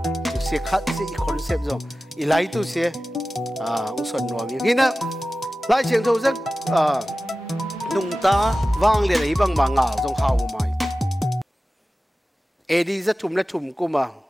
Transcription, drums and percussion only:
0.04 closed hi-hat medium
0.15 closed hi-hat medium
0.25 snare medium
0.25 clap medium
0.25 closed hi-hat medium
0.30 closed hi-hat medium
0.35 closed hi-hat medium
0.41 closed hi-hat medium
0.46 closed hi-hat medium
0.56 closed hi-hat medium
0.67 open hi-hat medium
0.87 snare loud
0.87 clap loud
0.87 closed hi-hat loud
0.97 closed hi-hat medium
1.08 closed hi-hat medium
1.18 closed hi-hat medium
1.28 closed hi-hat medium
1.39 closed hi-hat medium
1.49 closed hi-hat medium
1.70 closed hi-hat medium
1.80 closed hi-hat medium
1.90 closed hi-hat medium
2.01 closed hi-hat medium
2.11 closed hi-hat medium
2.21 closed hi-hat medium
2.32 closed hi-hat medium
2.53 closed hi-hat medium
2.63 closed hi-hat medium
2.73 closed hi-hat medium
2.84 closed hi-hat medium
2.94 closed hi-hat medium
3.04 closed hi-hat medium
3.15 closed hi-hat soft
3.20 closed hi-hat soft
3.25 closed hi-hat medium
3.30 closed hi-hat medium
3.36 closed hi-hat medium
3.46 closed hi-hat medium
3.56 closed hi-hat medium
3.67 closed hi-hat medium
3.77 closed hi-hat medium
3.87 closed hi-hat medium
3.98 closed hi-hat medium
4.18 closed hi-hat medium
4.29 closed hi-hat medium
4.39 closed hi-hat medium
4.49 closed hi-hat medium
4.60 closed hi-hat medium
4.70 closed hi-hat medium
4.80 closed hi-hat soft
4.86 closed hi-hat medium
4.91 closed hi-hat medium
4.96 closed hi-hat medium
5.01 closed hi-hat medium
5.11 closed hi-hat medium
5.22 closed hi-hat medium
5.32 closed hi-hat medium
5.42 closed hi-hat medium
5.53 closed hi-hat medium
5.63 closed hi-hat medium
5.84 closed hi-hat medium
5.94 closed hi-hat medium
6.05 closed hi-hat medium
6.15 closed hi-hat medium
6.25 closed hi-hat medium
6.36 closed hi-hat medium
6.46 closed hi-hat soft
6.51 closed hi-hat medium
6.56 closed hi-hat medium
6.61 closed hi-hat medium
6.67 closed hi-hat medium
6.77 closed hi-hat medium
6.87 closed hi-hat soft
6.94 closed hi-hat medium
7.01 closed hi-hat medium
7.08 closed hi-hat medium
7.18 closed hi-hat medium
7.29 closed hi-hat medium
7.49 closed hi-hat medium
7.60 closed hi-hat medium
7.70 closed hi-hat medium
7.80 closed hi-hat medium
7.91 closed hi-hat medium
8.01 closed hi-hat medium
8.11 closed hi-hat medium
8.22 closed hi-hat soft
8.32 closed hi-hat medium
8.32 crash medium
8.43 closed hi-hat medium
8.53 closed hi-hat medium
8.63 kick medium
8.63 closed hi-hat medium
8.73 closed hi-hat medium
8.84 closed hi-hat medium
8.94 closed hi-hat medium
9.15 snare loud
9.15 clap loud
9.15 closed hi-hat medium
9.25 closed hi-hat medium
9.36 closed hi-hat medium
9.46 closed hi-hat medium
9.56 closed hi-hat medium
9.66 closed hi-hat medium
9.77 closed hi-hat soft
9.82 closed hi-hat medium
9.87 closed hi-hat medium
9.92 closed hi-hat medium
9.98 closed hi-hat medium
10.08 closed hi-hat medium
10.18 closed hi-hat medium
10.29 kick medium
10.29 closed hi-hat medium
10.39 closed hi-hat medium
10.49 closed hi-hat medium
10.60 closed hi-hat medium
10.80 snare loud
10.80 clap loud
10.80 closed hi-hat loud
10.91 closed hi-hat medium
11.01 closed hi-hat medium
11.11 closed hi-hat medium
11.22 closed hi-hat medium
11.32 closed hi-hat medium

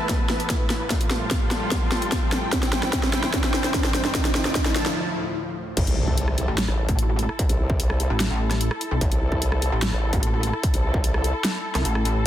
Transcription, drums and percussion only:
0.09 kick loud
0.09 snare medium
0.09 closed hi-hat medium
0.30 snare medium
0.40 closed hi-hat soft
0.50 kick medium
0.50 snare medium
0.50 closed hi-hat medium
0.70 snare medium
0.70 closed hi-hat medium
0.90 kick loud
0.90 snare medium
0.90 closed hi-hat medium
1.01 closed hi-hat soft
1.11 snare medium
1.31 kick loud
1.31 snare medium
1.31 closed hi-hat medium
1.51 snare medium
1.51 closed hi-hat medium
1.71 kick loud
1.71 snare medium
1.71 closed hi-hat medium
1.92 snare medium
2.02 closed hi-hat soft
2.12 kick loud
2.12 snare medium
2.12 closed hi-hat medium
2.32 snare medium
2.32 closed hi-hat soft
2.53 kick loud
2.53 snare medium
2.53 closed hi-hat medium
2.63 snare medium
2.63 closed hi-hat soft
2.73 snare loud
2.83 snare medium
2.93 kick medium
2.93 snare loud
2.93 closed hi-hat medium
3.03 snare medium
3.13 snare loud
3.13 closed hi-hat medium
3.24 snare medium
3.34 kick loud
3.34 snare loud
3.34 closed hi-hat medium
3.44 snare medium
3.54 snare loud
3.64 snare medium
3.64 closed hi-hat medium
3.74 kick loud
3.74 snare loud
3.74 closed hi-hat medium
3.84 snare medium
3.94 snare loud
3.94 closed hi-hat medium
4.05 snare medium
4.15 kick loud
4.15 snare loud
4.15 closed hi-hat medium
4.25 snare medium
4.25 closed hi-hat medium
4.35 snare loud
4.45 snare medium
4.55 kick loud
4.55 snare loud
4.55 closed hi-hat medium
4.66 snare medium
4.76 snare loud
4.76 closed hi-hat medium
4.86 snare loud
5.77 kick loud
5.77 closed hi-hat medium
5.77 crash loud
5.87 closed hi-hat medium
6.08 kick medium
6.18 closed hi-hat medium
6.28 cross-stick medium
6.38 closed hi-hat medium
6.58 snare loud
6.58 closed hi-hat medium
6.68 cross-stick medium
6.89 kick loud
6.89 closed hi-hat medium
6.99 closed hi-hat medium
7.19 closed hi-hat medium
7.29 cross-stick medium
7.39 kick loud
7.39 closed hi-hat medium
7.49 closed hi-hat medium
7.70 kick loud
7.80 closed hi-hat medium
7.90 cross-stick medium
8.00 closed hi-hat medium
8.20 snare loud
8.20 closed hi-hat medium
8.51 cross-stick medium
8.51 snare soft
8.51 closed hi-hat medium
8.61 closed hi-hat medium
8.71 cross-stick medium
8.81 closed hi-hat medium
9.01 kick loud
9.01 closed hi-hat medium
9.12 closed hi-hat medium
9.32 kick medium
9.42 closed hi-hat medium
9.52 cross-stick medium
9.62 closed hi-hat medium
9.82 snare loud
9.82 closed hi-hat medium
9.93 cross-stick medium
10.13 kick loud
10.13 closed hi-hat medium
10.23 closed hi-hat medium
10.43 closed hi-hat medium
10.53 cross-stick medium
10.63 kick loud
10.63 closed hi-hat medium
10.74 closed hi-hat medium
10.94 kick loud
11.04 closed hi-hat medium
11.14 cross-stick medium
11.24 closed hi-hat medium
11.45 snare loud
11.45 closed hi-hat medium
11.75 cross-stick medium
11.75 snare soft
11.75 closed hi-hat medium
11.85 closed hi-hat medium
11.95 cross-stick medium
12.05 closed hi-hat medium

